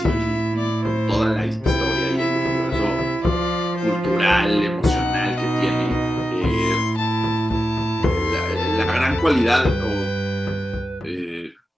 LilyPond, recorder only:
\new Staff \with { instrumentName = "Recorder" } { \time 3/4 \key f \lydian \tempo 4 = 112 e'2. | e'4 e'4 e'4 | f'4 f'2 | dis'4 dis'4 dis'4 |
e'4 e'4 e'4 | a'4 a'4 a'4 | b'2~ b'8 r8 | }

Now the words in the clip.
y, con toda la historia y el universo cultural, emocional que tiene, eh, la, gran cualidad o eh,